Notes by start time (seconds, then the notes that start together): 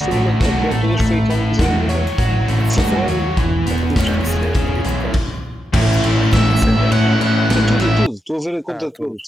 Already playing: D3 A3 D4 F#4 D5
0.11 A1 A3, closed hi-hat
0.39 B1 F#4, kick, snare, closed hi-hat
0.70 A1 A3, closed hi-hat
0.99 A1 A3, kick, closed hi-hat
1.29 A1 E4, closed hi-hat
1.59 E2 F#4, kick, snare, closed hi-hat
1.89 C#5, closed hi-hat
2.18 A1 F#4, kick, closed hi-hat
2.48 A1 A3, closed hi-hat
2.78 G2 F#4, kick, snare, closed hi-hat
3.08 D#2 C#5, closed hi-hat
3.37 E1 E3, kick, closed hi-hat
3.66 E1 B3, closed hi-hat
3.96 E1 C#4, kick, snare, closed hi-hat
4.24 E1 G#4, closed hi-hat
4.54 E1 C#4, kick, closed hi-hat
4.84 B1 E3, closed hi-hat
5.14 kick, crash
5.73 A1 A2 E3 A3 C#4 E4, kick, crash
6.03 A1 E3 A3 C#4 E4, ride
6.18 A3 C#4 E4
6.33 A1 A2 E3 A3 C#4 E4 E5, kick, snare, ride
6.48 A3 C#4 E4
6.62 A1, muted overdriven electric guitar stroke, kick, ride
6.77 A3 C#4 E4
6.92 A2 F#5, ride
7.05 A3 C#4 E4
7.20 A2 E3 A3 C#4 E4, ride
7.49 A1 A2 E3 A3 C#4 E4, snare, ride
7.78 A1 E3 A3 C#4 E4 E5, ride
7.93 A3 C#4 E4